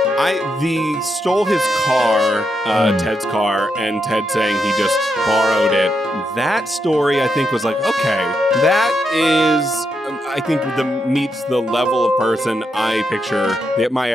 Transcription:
0.05 0.39 C#4 medium
0.05 0.55 G#4 medium
0.40 0.75 F4 medium
0.76 0.93 C5 medium
0.94 1.28 F4 medium
1.29 1.63 F4 medium
1.47 2.19 C5 loud
1.64 1.98 D#4 medium
1.99 2.33 C#4 medium
2.17 2.31 C#5 loud
2.29 2.35 C5 medium
2.33 2.69 F4 medium
2.33 2.89 A#4 loud
2.69 2.87 C#5 medium
2.87 3.22 C#4 medium
2.87 3.40 G#4 medium
3.23 3.57 F4 medium
3.58 3.75 C5 medium
3.75 4.09 F4 medium
4.10 4.45 F4 medium
4.30 5.00 C5 loud
4.46 4.80 D#4 medium
4.80 5.15 C#4 medium
4.98 5.18 C#5 loud
5.16 5.50 F4 medium
5.16 5.71 A#4 loud
5.52 5.69 C#5 medium
5.69 6.03 C#4 medium
5.69 6.22 G#4 medium
6.04 6.39 F4 medium
6.39 6.57 C5 medium
6.57 6.91 F4 medium
6.93 7.27 F4 medium
7.13 7.61 C5 loud
7.28 7.62 D#4 medium
7.62 7.97 C#4 medium
7.83 8.19 C#5 loud
7.97 8.32 F4 medium
8.18 8.51 A#4 medium
8.33 8.50 C#5 medium
8.51 8.85 C#4 medium
8.51 8.67 C5 loud
8.70 9.02 C#5 loud
8.85 9.20 F4 medium
9.04 9.23 D#5 loud
9.21 9.38 C5 medium
9.21 9.57 F5 loud
9.39 9.72 F4 medium
9.74 9.91 F4 medium
9.91 10.09 D#4 medium
9.91 10.30 G#4 medium
10.09 10.44 F4 medium
10.29 10.47 F4 medium
10.45 10.62 C#4 medium
10.45 10.66 D#4 medium
10.62 10.79 A#3 medium
10.62 10.81 G4 medium
10.79 11.13 C#4 medium
11.15 11.31 C#4 medium
11.32 11.67 C#4 medium
11.68 11.85 F4 medium
11.85 12.20 C5 medium
12.20 12.38 G4 medium
12.38 12.73 C4 medium
12.74 12.91 D#4 medium
12.74 13.14 C5 medium
12.91 13.25 F4 medium
13.12 13.28 G#4 medium
13.27 13.44 C#4 medium
13.27 13.44 G4 medium
13.44 13.61 A#3 medium
13.44 13.57 A#4 medium
13.61 13.84 C#4 medium

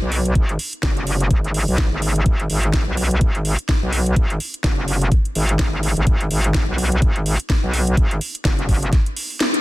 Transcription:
0.02 0.34 B1 medium
0.12 open hi-hat loud
0.25 closed hi-hat soft
0.35 0.58 G#1 medium
0.35 kick loud
0.35 closed hi-hat medium
0.49 closed hi-hat soft
0.59 open hi-hat loud
0.73 closed hi-hat soft
0.83 1.29 F#1 loud
0.83 kick loud
0.83 snare loud
0.83 closed hi-hat medium
0.97 closed hi-hat soft
1.07 open hi-hat loud
1.20 closed hi-hat soft
1.31 1.66 G#1 medium
1.31 kick loud
1.31 closed hi-hat medium
1.44 closed hi-hat soft
1.54 open hi-hat loud
1.68 1.90 B1 loud
1.68 open hi-hat medium
1.78 kick loud
1.78 snare loud
1.78 closed hi-hat medium
1.92 2.24 G#1 medium
2.02 open hi-hat loud
2.16 closed hi-hat soft
2.26 2.48 G#1 loud
2.26 kick loud
2.26 closed hi-hat medium
2.40 closed hi-hat soft
2.50 2.72 G#1 medium
2.50 open hi-hat loud
2.63 closed hi-hat soft
2.73 2.85 G#1 loud
2.73 kick loud
2.73 snare loud
2.73 closed hi-hat medium
2.87 3.20 B1 loud
2.97 open hi-hat loud
3.11 closed hi-hat soft
3.21 3.57 G#1 medium
3.21 kick loud
3.21 closed hi-hat medium
3.35 closed hi-hat soft
3.45 open hi-hat loud
3.59 closed hi-hat soft
3.69 kick loud
3.69 snare loud
3.69 closed hi-hat medium
3.83 4.15 B1 medium
3.93 open hi-hat loud
4.06 closed hi-hat soft
4.16 4.39 G#1 loud
4.16 kick loud
4.16 closed hi-hat medium
4.30 closed hi-hat soft
4.40 open hi-hat loud
4.54 closed hi-hat medium
4.64 5.10 F#1 loud
4.64 kick loud
4.64 snare loud
4.64 closed hi-hat medium
4.88 open hi-hat loud
5.02 closed hi-hat medium
5.12 kick loud
5.12 closed hi-hat medium
5.25 closed hi-hat soft
5.35 5.58 G#1 loud
5.35 open hi-hat loud
5.49 closed hi-hat medium
5.59 5.95 G#1 loud
5.59 kick loud
5.59 snare loud
5.59 closed hi-hat medium
5.83 open hi-hat loud
5.97 6.05 G#1 loud
5.97 closed hi-hat medium
6.07 6.29 G#1 medium
6.07 kick loud
6.07 closed hi-hat medium
6.21 closed hi-hat soft
6.31 6.53 G#1 medium
6.31 open hi-hat loud
6.44 closed hi-hat medium
6.54 6.66 G#1 loud
6.54 kick loud
6.54 snare loud
6.54 closed hi-hat medium
6.68 7.01 B1 loud
6.78 open hi-hat loud
6.92 closed hi-hat medium
7.02 7.37 G#1 loud
7.02 kick loud
7.02 closed hi-hat medium
7.16 closed hi-hat soft
7.26 open hi-hat loud
7.40 closed hi-hat medium
7.50 kick loud
7.50 snare loud
7.50 closed hi-hat medium
7.63 7.96 B1 medium
7.73 open hi-hat loud
7.87 closed hi-hat medium
7.97 8.20 G#1 loud
7.97 kick loud
7.97 closed hi-hat medium
8.11 closed hi-hat soft
8.21 open hi-hat loud
8.35 closed hi-hat medium
8.45 8.91 F#1 loud
8.45 kick loud
8.45 snare loud
8.45 closed hi-hat medium
8.59 closed hi-hat soft
8.69 kick medium
8.69 open hi-hat loud
8.83 closed hi-hat medium
8.93 kick loud
8.93 snare soft
8.93 closed hi-hat medium
9.06 closed hi-hat soft
9.16 open hi-hat loud
9.30 open hi-hat medium
9.40 snare loud
9.40 closed hi-hat medium
9.54 closed hi-hat soft

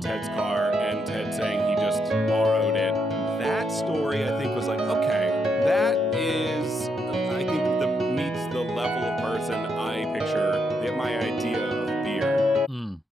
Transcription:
0.04 2.08 E2 medium
0.04 2.08 B2 medium
0.04 0.38 E3 medium
0.04 2.08 G#3 medium
0.04 2.09 B4 medium
0.22 0.56 B3 soft
0.38 1.07 E3 soft
0.38 0.79 D#5 medium
0.57 0.90 B3 soft
0.73 1.76 G#4 soft
0.73 1.48 E5 medium
0.91 1.24 B3 soft
1.08 1.41 E3 medium
1.25 1.58 B3 soft
1.42 2.08 E3 medium
1.42 3.20 D#5 medium
1.60 1.93 B3 soft
1.77 2.09 G#4 medium
1.94 2.10 B3 medium
2.10 6.07 A2 medium
2.10 4.07 A2 medium
2.10 4.08 E3 medium
2.10 4.09 C#4 medium
2.10 4.01 C#5 medium
2.28 2.44 E4 medium
2.45 3.43 A4 medium
2.62 2.94 E4 medium
2.78 3.77 C#4 medium
2.95 3.26 E4 soft
3.10 4.07 E3 medium
3.27 3.59 E4 medium
3.44 4.09 A4 medium
3.61 3.93 E4 medium
3.78 4.10 C#4 medium
3.95 4.10 E4 medium
4.10 6.08 A2 medium
4.10 8.13 F#3 medium
4.10 6.09 C#4 medium
4.28 4.60 C#4 medium
4.45 5.43 F#4 medium
4.61 4.94 C#4 medium
4.78 5.77 A3 medium
4.78 6.57 D#5 medium
4.95 5.27 C#4 medium
5.11 6.09 F#3 medium
5.28 5.60 C#4 medium
5.45 6.10 F#4 medium
5.45 7.36 C#5 medium
5.62 5.94 C#4 soft
5.78 6.11 A3 soft
5.95 6.11 C#4 soft
6.12 12.18 B2 medium
6.12 8.13 B2 medium
6.12 8.15 D#4 medium
6.12 8.17 B4 medium
6.29 6.62 F#4 soft
6.46 6.79 D#4 soft
6.63 6.96 F#4 soft
6.80 7.47 D#4 soft
6.97 7.30 F#4 soft
7.13 8.13 F#3 medium
7.31 7.64 F#4 soft
7.48 7.81 D#4 soft
7.48 9.26 D#5 medium
7.65 7.99 F#4 soft
7.82 8.16 D#4 soft
8.00 8.16 F#4 soft
8.17 10.19 E2 medium
8.17 10.17 E3 medium
8.17 10.19 G#3 medium
8.34 8.51 G#4 soft
8.51 9.50 B4 medium
8.69 9.01 G#4 soft
8.84 9.85 E4 soft
8.84 10.45 F#5 medium
9.02 9.34 G#4 soft
9.18 10.17 B3 medium
9.35 9.68 G#4 soft
9.52 10.18 B4 medium
9.52 10.26 E5 medium
9.69 10.02 G#4 soft
9.86 10.19 E4 soft
10.03 10.20 G#4 medium
10.20 12.20 D#2 medium
10.20 12.17 D#3 medium
10.20 12.20 F#3 medium
10.20 11.98 D#5 medium
10.37 10.69 F#4 soft
10.53 11.53 B4 medium
10.70 11.03 F#4 soft
10.87 11.86 D#4 medium
11.04 11.37 F#4 medium
11.21 12.19 B3 medium
11.38 11.70 F#4 soft
11.53 12.19 B4 medium
11.53 12.67 F#5 medium
11.71 12.04 F#4 soft
11.88 12.20 D#4 medium
12.05 12.21 F#4 soft
12.21 12.67 C#3 medium
12.21 12.67 G#3 medium
12.21 12.67 E4 medium
12.21 12.67 C#5 medium
12.38 12.67 E4 medium
12.55 12.67 G#4 medium
12.55 12.67 E5 medium

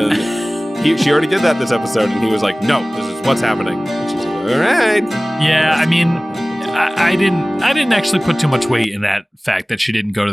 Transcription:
0.00 0.13 G2 medium
0.00 0.14 D3 medium
0.00 0.12 F3 medium
0.00 0.14 A#3 medium
0.00 0.14 D4 medium
0.00 0.16 G4 medium
0.13 0.74 F3 medium
0.13 0.75 A#3 medium
0.13 0.76 D4 medium
0.13 0.78 G4 medium
0.75 1.07 F3 medium
0.75 1.07 A#3 medium
0.75 1.06 D4 medium
0.75 1.05 G4 medium
1.06 1.37 F3 soft
1.06 1.37 A#3 soft
1.06 1.38 D4 soft
1.06 1.38 G4 medium
1.37 2.00 C3 medium
1.37 1.99 G3 medium
1.37 2.00 A#3 medium
1.37 2.01 D#4 medium
1.37 2.02 G4 medium
1.99 2.31 G3 medium
1.99 2.32 A#3 medium
1.99 2.31 D#4 medium
1.99 2.29 G4 medium
2.30 2.62 A#3 soft
2.30 2.63 D#4 soft
2.30 2.62 G4 soft
2.62 2.93 G3 medium
2.62 2.94 A#3 medium
2.62 2.93 D#4 medium
2.62 2.91 G4 medium
2.93 3.23 A#3 soft
2.93 3.25 D#4 soft
2.93 3.24 G4 soft
3.24 3.86 G2 medium
3.24 3.86 D3 medium
3.24 3.84 F3 medium
3.24 3.86 A#3 medium
3.24 3.87 D4 medium
3.24 3.89 G4 medium
3.86 4.17 F3 medium
3.86 4.18 A#3 medium
3.86 4.17 D4 medium
3.86 4.16 G4 medium
4.17 4.46 F3 soft
4.17 4.48 A#3 soft
4.17 4.49 D4 soft
4.17 4.48 G4 soft
4.48 5.10 F3 medium
4.48 5.11 A#3 medium
4.48 5.12 D4 medium
4.48 5.12 G4 medium
5.11 5.73 C3 medium
5.11 5.72 G3 medium
5.11 5.73 A#3 medium
5.11 5.73 D#4 medium
5.11 5.75 G4 medium
5.72 6.34 G3 medium
5.72 6.35 A#3 medium
5.72 6.36 D#4 medium
5.72 6.37 G4 medium
6.34 6.66 G3 soft
6.34 6.67 A#3 soft
6.34 6.67 D#4 medium
6.34 6.65 G4 medium
6.66 6.97 A#3 soft
6.66 6.98 D#4 soft
6.66 6.97 G4 soft
6.96 7.59 G2 medium
6.96 7.59 D3 medium
6.96 7.58 F3 medium
6.96 7.60 A#3 medium
6.96 7.60 D4 medium
6.96 7.62 G4 medium
7.59 7.90 F3 medium
7.59 7.91 A#3 medium
7.59 7.90 D4 medium
7.59 7.89 G4 medium
7.90 8.20 F3 soft
7.90 8.21 A#3 soft
7.90 8.22 D4 soft
7.90 8.21 G4 medium
8.21 8.52 F3 medium
8.21 8.53 A#3 medium
8.21 8.52 D4 medium
8.21 8.51 G4 medium
8.52 8.84 F3 soft
8.52 8.84 A#3 soft
8.52 8.84 D4 soft
8.52 8.83 G4 medium

